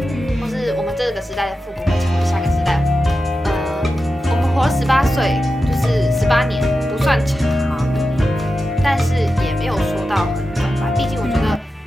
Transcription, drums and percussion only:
0.08 shaker
0.28 kick, crash
1.87 kick, crash
2.06 shaker
2.26 closed hi-hat, shaker
2.46 kick, shaker
2.66 cross-stick, closed hi-hat, shaker
2.85 shaker
3.04 kick, closed hi-hat, shaker
3.25 shaker
3.45 kick, closed hi-hat, shaker
3.65 shaker
3.85 cross-stick, closed hi-hat, shaker
4.04 shaker
4.24 closed hi-hat, shaker
4.44 shaker
4.63 closed hi-hat, shaker
4.84 shaker
5.03 kick, closed hi-hat, shaker
5.23 shaker
5.43 closed hi-hat, shaker
5.62 kick, shaker
5.82 cross-stick, closed hi-hat, shaker
6.02 shaker
6.20 kick, closed hi-hat, shaker
6.41 shaker
6.61 kick, closed hi-hat, shaker
6.81 shaker
7.01 cross-stick, closed hi-hat, shaker
7.20 shaker
7.39 closed hi-hat, shaker
7.59 shaker
7.79 closed hi-hat, shaker
7.99 shaker
8.19 kick, closed hi-hat, shaker
8.38 shaker
8.58 closed hi-hat, shaker
8.78 kick, shaker
8.98 cross-stick, closed hi-hat, shaker
9.17 shaker
9.36 kick, closed hi-hat, shaker
9.57 shaker
9.77 kick, closed hi-hat, shaker
9.97 shaker
10.17 cross-stick, closed hi-hat, shaker
10.36 shaker
10.55 closed hi-hat, shaker
10.76 shaker
10.95 closed hi-hat, shaker
11.16 shaker
11.35 kick, closed hi-hat, shaker

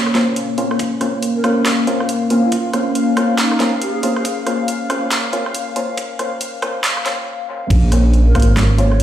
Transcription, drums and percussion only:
0.06 cross-stick
0.15 snare, closed hi-hat
0.36 closed hi-hat
0.58 closed hi-hat
0.71 cross-stick
0.79 kick, closed hi-hat
1.01 cross-stick, closed hi-hat
1.23 closed hi-hat
1.44 cross-stick, closed hi-hat
1.66 snare, closed hi-hat
1.87 closed hi-hat
2.00 cross-stick
2.09 closed hi-hat
2.30 open hi-hat
2.52 kick, closed hi-hat
2.73 cross-stick, closed hi-hat
2.95 closed hi-hat
3.17 kick, cross-stick, closed hi-hat
3.38 snare, closed hi-hat
3.52 cross-stick
3.60 snare, closed hi-hat
3.82 closed hi-hat
4.03 open hi-hat
4.16 cross-stick
4.25 kick, closed hi-hat
4.47 cross-stick, closed hi-hat
4.68 closed hi-hat
4.90 cross-stick, closed hi-hat
5.11 snare, closed hi-hat
5.33 closed hi-hat
5.46 cross-stick
5.55 closed hi-hat
5.76 open hi-hat
5.97 kick, closed hi-hat
6.19 cross-stick, closed hi-hat
6.41 closed hi-hat
6.62 kick, cross-stick, closed hi-hat
6.84 snare, closed hi-hat
6.97 cross-stick
7.06 snare, closed hi-hat
7.70 kick, closed hi-hat, crash
7.92 cross-stick, closed hi-hat
8.13 closed hi-hat
8.35 kick, cross-stick, closed hi-hat
8.40 closed hi-hat
8.42 closed hi-hat
8.57 snare, closed hi-hat
8.78 closed hi-hat
8.92 cross-stick

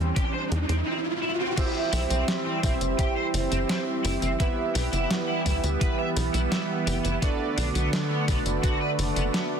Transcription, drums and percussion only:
0.16 kick, closed hi-hat
0.52 closed hi-hat
0.69 closed hi-hat
1.57 kick, closed hi-hat, crash, tambourine
1.93 open hi-hat, tambourine
2.10 closed hi-hat, tambourine
2.28 snare, closed hi-hat, tambourine
2.63 kick, open hi-hat, tambourine
2.81 closed hi-hat, tambourine
2.99 kick, closed hi-hat, tambourine
3.34 open hi-hat, tambourine
3.52 closed hi-hat, tambourine
3.69 snare, closed hi-hat, tambourine
4.05 open hi-hat, tambourine
4.22 closed hi-hat, tambourine
4.40 kick, closed hi-hat, tambourine
4.75 open hi-hat, tambourine
4.93 closed hi-hat, tambourine
5.11 snare, closed hi-hat, tambourine
5.46 kick, snare, open hi-hat, tambourine
5.64 closed hi-hat, tambourine
5.81 kick, closed hi-hat, tambourine
6.17 open hi-hat, tambourine
6.34 closed hi-hat, tambourine
6.52 snare, closed hi-hat, tambourine
6.87 open hi-hat, tambourine
7.05 closed hi-hat, tambourine
7.22 kick, closed hi-hat, tambourine
7.58 open hi-hat, tambourine
7.75 closed hi-hat, tambourine
7.93 snare, closed hi-hat, tambourine
8.28 kick, open hi-hat, tambourine
8.46 closed hi-hat, tambourine
8.63 kick, closed hi-hat, tambourine
8.99 open hi-hat, tambourine
9.16 closed hi-hat, tambourine
9.34 snare, closed hi-hat, tambourine

